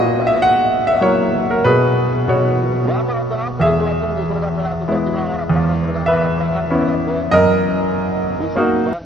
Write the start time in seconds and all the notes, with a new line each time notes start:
Already playing: A#2 F#4 D#5
0.27 E5
0.42 F#5
0.87 E5
1.01 F#3 A#3 E4 C#5
1.50 A#4
1.64 B2 G#4 B4
2.28 B2 F#4 C#5
3.60 E2 G#4 E5
4.88 G#3 B3 E4
5.49 E2
6.06 B4 E5
6.70 B3 C#4 E4
7.31 F#2 A#4 D#5
8.57 A#3 D#4 F#4